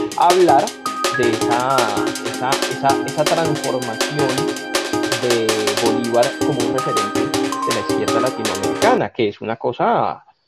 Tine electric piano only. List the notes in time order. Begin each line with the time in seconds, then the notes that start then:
0.49 D#4 F4 G#4
1.23 D#4 F4 G#4
1.41 D#4 F4 G#4
1.97 D#4 F4 G#4
2.89 D#4 F4 G#4
3.45 D#4 F4 G#4
4.19 D#4 F4 G#4
4.38 D#4 F4 G#4
4.93 D#4 F4 G#4
5.86 C#4 D#4 G4
6.41 C#4 D#4 G4
6.60 C#4 D#4 G4
7.15 C#4 D#4 G4
7.34 C#4 D#4 G4
7.89 C#4 D#4 G4
8.08 C#4 D#4 G4
8.64 C#4 D#4 G4
8.82 C#4 D#4 G4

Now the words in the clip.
hablar de esa, esa, esa, esa transformación de Bolívar como un referente de la izquierda latinoamericana, que es una cosa